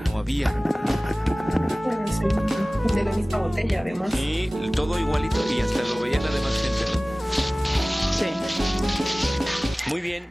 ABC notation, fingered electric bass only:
X:1
M:4/4
L:1/16
Q:"Swing 16ths" 1/4=74
K:A
V:1 name="Fingered electric bass" clef=bass
A,,,3 z A,,,2 z E,, z2 A,,,2 z G,,, F,,,2- | F,,,3 z A,,,2 z F,,,3 z G,,, z2 A,,,2- | A,,,2 z2 C,,2 z F,,, z2 F,,,2 z C,, z A,,, |]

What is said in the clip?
no había de la misma botella, además. Sí, todo igualito y hasta lo veía la demás gente, ¿no? Sí. Muy bien.